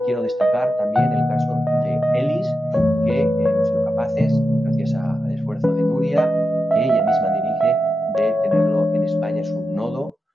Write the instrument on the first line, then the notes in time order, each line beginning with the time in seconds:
reed electric piano
Already playing: B4
0.41 D#5
0.96 B2 D#3 A#3 F#5
1.67 D#5
2.03 D#5
2.74 F#2 E3 A3 C#5
3.10 B4
3.46 C#5
4.19 B2 D#3 A3
5.63 E3 G#3 C#4 B4
6.18 D#5
6.71 E5
6.89 E5
7.00 F5
7.08 F#5
7.61 E5
8.15 C#5
8.51 E3 G#3 D4 C#5